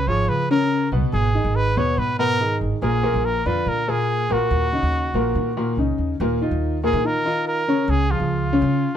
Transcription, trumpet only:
0.08 0.30 C#5 medium
0.29 0.50 B4 medium
0.51 0.90 A#4 loud
1.13 1.57 G#4 medium
1.56 1.79 B4 medium
1.78 2.00 C#5 medium
1.98 2.18 B4 medium
2.19 2.58 A#4 loud
2.83 3.26 G#4 medium
3.25 3.48 A#4 medium
3.46 3.70 B4 medium
3.68 3.91 A#4 medium
3.89 4.34 G#4 medium
4.32 5.79 F#4 medium
6.85 7.08 G#4 medium
7.06 7.47 A#4 loud
7.48 7.91 A#4 medium
7.90 8.12 G#4 loud
8.11 8.96 F4 medium

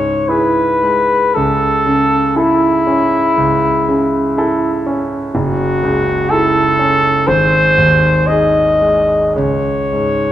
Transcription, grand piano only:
0.00 1.31 C#2 soft
0.00 0.61 G#2 soft
0.00 0.83 G#3 soft
0.00 0.29 E4 soft
0.00 0.29 G#4 soft
0.29 0.78 E4 soft
0.29 0.78 G#4 soft
0.83 1.35 G#3 soft
1.36 3.33 C#2 soft
1.86 2.66 C#3 soft
2.36 2.82 E4 soft
2.36 2.82 A4 soft
2.87 3.67 C#4 soft
3.37 5.30 C#2 soft
3.88 4.66 C#3 soft
4.38 4.81 E4 soft
4.38 4.82 A4 soft
4.86 5.34 C#4 soft
5.35 7.24 F#1 medium
5.83 6.60 C#2 soft
6.32 6.76 E4 soft
6.32 6.76 A4 soft
6.79 7.28 C#4 soft
7.28 9.32 G#1 soft
7.78 8.59 D#2 soft
8.29 8.77 D#4 soft
8.29 8.77 G#4 soft
8.81 9.36 G#3 soft
9.36 10.31 C#2 soft
9.93 10.31 G#2 soft

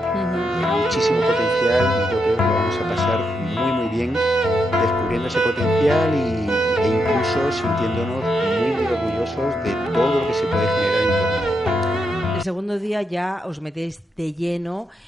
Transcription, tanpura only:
0.00 1.68 E2 medium
0.00 2.26 B2 medium
0.00 0.54 E3 medium
0.54 1.10 E3 medium
1.10 2.82 E3 medium
1.68 3.96 E2 medium
2.26 4.53 B2 medium
2.82 3.39 E3 medium
3.39 5.08 E3 medium
3.96 6.23 E2 medium
4.53 6.82 B2 medium
5.08 5.63 E3 medium
5.63 7.64 E3 medium
6.23 8.76 E2 medium
6.82 7.09 B2 medium
7.09 9.32 B2 medium
7.64 8.21 E3 medium
8.21 9.87 E3 medium
8.76 10.99 E2 medium
9.32 11.56 B2 medium
9.87 10.44 E3 medium
10.44 12.11 E3 medium
11.00 12.43 E2 medium
11.56 12.43 B2 medium
12.11 12.43 E3 medium

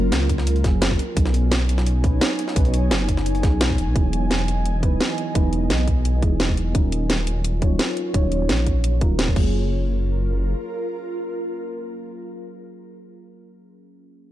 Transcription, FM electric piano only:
0.00 0.64 F#3 medium
0.00 0.64 A#3 medium
0.00 0.64 C#4 medium
0.00 0.65 F4 medium
0.00 0.65 G#4 medium
0.00 1.01 A#4 loud
0.64 0.98 F#3 medium
0.64 0.98 A#3 medium
0.64 0.98 C#4 medium
0.64 0.98 F4 medium
0.64 0.99 G#4 medium
1.15 2.01 F#3 medium
1.15 2.01 B3 medium
1.15 2.02 C#4 medium
1.15 2.02 D#4 medium
1.15 2.03 G#4 medium
2.02 2.53 F#3 medium
2.02 2.54 B3 medium
2.02 2.54 C#4 medium
2.02 2.55 D#4 medium
2.02 2.55 B4 medium
2.55 2.63 F#3 medium
2.55 2.63 B3 medium
2.55 2.64 C#4 medium
2.55 2.64 D#4 medium
2.55 2.64 B4 loud
3.42 3.77 F#3 medium
3.42 3.77 B3 medium
3.42 3.77 C#4 medium
3.42 3.77 D#4 medium
3.42 3.78 G#4 medium
3.94 4.80 F#3 medium
3.94 4.80 B3 medium
3.94 4.81 D#4 medium
3.94 4.81 E4 medium
3.94 4.82 G#4 medium
4.81 5.32 F#3 medium
4.81 5.33 B3 medium
4.81 5.33 D#4 medium
4.81 5.34 E4 medium
4.81 5.34 B4 medium
5.34 5.42 F#3 medium
5.34 5.43 B3 medium
5.34 5.43 D#4 medium
5.34 5.43 E4 medium
5.34 5.43 B4 loud
6.21 6.72 F#3 medium
6.21 6.72 B3 medium
6.21 6.73 D#4 medium
6.21 6.73 E4 medium
6.21 6.74 G#4 medium
6.73 7.59 F#3 medium
6.73 7.60 C#4 medium
6.73 7.60 D#4 medium
6.73 7.60 F4 medium
6.73 7.61 A#4 medium
7.60 8.11 F#3 medium
7.60 8.12 C#4 medium
7.60 8.12 D#4 medium
7.60 8.13 F4 medium
7.60 8.13 C#5 medium
8.14 8.21 F#3 medium
8.14 8.22 C#4 medium
8.14 8.22 D#4 medium
8.14 8.22 F4 medium
8.14 8.22 C#5 loud
9.00 9.33 F#3 medium
9.00 9.35 C#4 medium
9.00 9.36 D#4 medium
9.00 9.37 F4 medium
9.00 9.37 A#4 medium
9.34 13.21 F#3 medium
9.34 13.22 A#3 medium
9.34 13.24 C#4 medium
9.38 13.25 F4 medium
9.38 13.27 G#4 medium

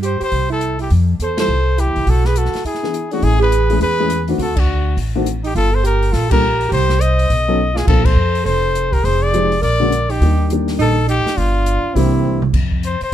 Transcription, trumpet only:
0.05 0.21 C5 medium
0.24 0.50 C5 medium
0.53 0.79 A4 medium
0.82 0.91 G4 medium
1.23 1.38 C5 medium
1.40 1.82 C5 medium
1.80 2.12 G4 medium
2.10 2.28 A4 medium
2.26 2.39 B4 medium
2.38 2.66 A4 medium
2.67 3.10 G#4 medium
3.14 3.26 F#4 medium
3.24 3.41 G#4 loud
3.43 3.79 B4 medium
3.83 4.26 B4 medium
4.42 4.61 A4 medium
4.60 4.99 F#4 medium
5.46 5.56 G4 medium
5.57 5.77 A4 loud
5.75 5.85 C5 medium
5.86 6.16 A#4 medium
6.14 6.31 A4 medium
6.32 6.69 A#4 loud
6.73 7.03 C5 loud
7.01 7.79 D#5 medium
7.78 7.87 G#4 medium
7.88 8.07 A4 medium
8.06 8.46 C5 loud
8.46 8.95 C5 loud
8.94 9.06 A#4 medium
9.05 9.25 C5 loud
9.23 9.63 D5 loud
9.63 10.12 D5 loud
10.11 10.53 G4 medium
10.81 11.07 A4 loud
11.10 11.39 G4 loud
11.38 11.97 F4 loud
11.96 12.43 E4 medium
12.85 13.01 C5 medium
13.04 13.13 C5 medium

